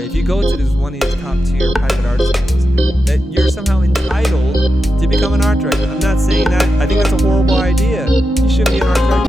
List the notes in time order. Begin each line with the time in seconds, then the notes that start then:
Already playing: F3 A#3 C4 C#4
0.13 F1 C3 F3 G#3 F4
0.42 F4 G#4 C5
0.58 G#1
1.01 F1 F4 G#4 C5, finger snap, snare
1.31 F1
1.60 F4 G#4 C5
1.76 G1, cross-stick
1.90 finger snap, snare
2.19 F1 F4 G#4 C5
2.34 snare
2.48 C2 D#3 G3 C4 D#4, closed hi-hat
2.78 D#4 G4 C5
2.93 C2
3.07 closed hi-hat
3.37 C#2 D#4 G4 C5
3.66 C2, closed hi-hat
3.95 D#4 G4 C5, finger snap, snare
4.11 C2, cross-stick
4.25 snare, closed hi-hat
4.54 C2 D#4 G4 C5
4.84 G#1 D#3 G#3, closed hi-hat
5.13 D#4 G#4 C5
5.29 C2
5.42 closed hi-hat
5.72 G#1 D#4 G#4 C5, finger snap, snare
6.01 G#1, closed hi-hat
6.31 D#4 G#4 C5
6.46 A#1, cross-stick
6.60 finger snap, snare, closed hi-hat
6.90 G#1 D#4 G#4 D#5
7.05 snare
7.19 A#1 F3 A#3 C#4, closed hi-hat
7.48 C#4 A#4 C5
7.64 A#1
7.78 closed hi-hat
8.07 C2 C#4 A#4 C5
8.37 A#1, closed hi-hat
8.66 C#4 A#4 C5, finger snap, snare
8.81 A#1 A#4 C#5, cross-stick
8.95 G#4 C5, snare, closed hi-hat
9.11 F4 G#4